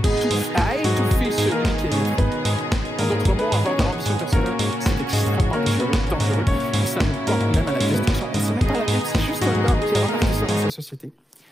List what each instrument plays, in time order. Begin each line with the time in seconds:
0.04 analog synth bass G#1, string section B2 D#3 G#3 D#4 G#4, grand piano G#3 G#4, analog polysynth B3 D#4 G#4 D#5, kick, closed hi-hat, crash
0.17 closed hi-hat
0.31 analog synth bass G#2, open hi-hat
0.44 closed hi-hat
0.58 analog synth bass G#1, kick, snare, closed hi-hat
0.71 closed hi-hat
0.84 analog synth bass G#2, grand piano F#3 F#4, open hi-hat
0.98 analog synth bass G#2, closed hi-hat
1.11 analog synth bass G#1, kick, closed hi-hat
1.25 grand piano G#3 G#4, closed hi-hat
1.38 analog synth bass G#2, open hi-hat
1.51 grand piano A#3 A#4, closed hi-hat
1.65 analog synth bass G#1, kick, snare, closed hi-hat
1.78 closed hi-hat
1.91 analog synth bass G#2, analog polysynth B3 D#4 G#4 C#5, open hi-hat
2.05 closed hi-hat
2.18 analog synth bass G#1, analog polysynth B3 D#4 G#4 D#5, grand piano B3 B4, string section C#4, kick, closed hi-hat
2.32 closed hi-hat
2.45 analog synth bass G#2, open hi-hat
2.59 closed hi-hat
2.72 analog synth bass G#1, kick, snare, closed hi-hat
2.85 closed hi-hat
2.99 analog synth bass G#2, grand piano A#3 A#4, open hi-hat
3.12 analog synth bass G#2, closed hi-hat
3.25 analog synth bass G#1, kick, closed hi-hat
3.39 grand piano B3 B4, closed hi-hat
3.52 analog synth bass G#2, open hi-hat
3.66 grand piano C#4 C#5, closed hi-hat
3.79 analog synth bass G#1, analog polysynth B3 D#4 G#4 F#5, kick, snare, closed hi-hat
3.92 closed hi-hat
4.06 analog synth bass G#2, open hi-hat
4.19 closed hi-hat
4.32 analog synth bass G#1, string section A#2 C#3 F#3 F#4, analog polysynth A#3 C#4 F#4 C#5, grand piano A#3 A#4, kick, closed hi-hat
4.46 closed hi-hat
4.59 analog synth bass G#2, open hi-hat
4.73 closed hi-hat
4.86 analog synth bass G#1, kick, snare, closed hi-hat
4.99 closed hi-hat
5.13 analog synth bass G#2, grand piano G#3 G#4, open hi-hat
5.26 analog synth bass G#2, closed hi-hat
5.40 analog synth bass G#1, kick, closed hi-hat
5.53 grand piano A#3 A#4, closed hi-hat
5.66 analog synth bass G#2, open hi-hat
5.80 grand piano B3 B4, closed hi-hat
5.93 analog synth bass G#1, kick, snare, closed hi-hat
6.07 closed hi-hat
6.20 analog synth bass G#2, analog polysynth A#3 C#4 F#4 A#4, open hi-hat
6.33 closed hi-hat
6.47 analog synth bass G#1, analog polysynth A#3 C#4 F#4 C#5, grand piano C#4 C#5, string section E4, kick, closed hi-hat
6.60 closed hi-hat
6.74 analog synth bass G#2, open hi-hat
6.87 closed hi-hat
7.00 analog synth bass G#1, kick, snare, closed hi-hat
7.14 closed hi-hat
7.27 analog synth bass G#2, grand piano A#3 A#4, open hi-hat
7.40 analog synth bass G#2, closed hi-hat
7.54 analog synth bass G#1, kick, closed hi-hat
7.67 grand piano C#4 C#5, closed hi-hat
7.80 analog synth bass G#2, open hi-hat
7.94 grand piano B3 B4, closed hi-hat
8.07 analog synth bass G#1, analog polysynth A#3 C#4 F#4 D#5, kick, snare, closed hi-hat
8.21 closed hi-hat
8.34 analog synth bass G#2, open hi-hat
8.48 closed hi-hat
8.61 analog synth bass G#1, string section B2 D#3 G#3 D#4 G#4, grand piano G#3 G#4, analog polysynth B3 D#4 G#4 D#5, kick, closed hi-hat
8.75 closed hi-hat
8.88 analog synth bass G#2, open hi-hat
9.01 closed hi-hat
9.15 analog synth bass G#1, kick, snare, closed hi-hat
9.28 closed hi-hat
9.41 analog synth bass G#2, grand piano F#3 F#4, open hi-hat
9.55 analog synth bass G#2, closed hi-hat
9.68 analog synth bass G#1, kick, closed hi-hat
9.81 grand piano G#3 G#4, closed hi-hat
9.95 analog synth bass G#2, open hi-hat
10.08 grand piano A#3 A#4, closed hi-hat
10.22 analog synth bass G#1, kick, snare, closed hi-hat
10.35 closed hi-hat
10.48 analog synth bass G#2, analog polysynth B3 D#4 G#4 C#5, open hi-hat
10.62 closed hi-hat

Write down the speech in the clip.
à étouffer celui qui est l'étreint. En d'autres mots, avoir de l'ambition personnelle, c'est extrêmement dangereux, et ça nous porte même à la destruction. On ne sait même pas la Bible, c'est juste un homme qui a remarqué ça dans sa société.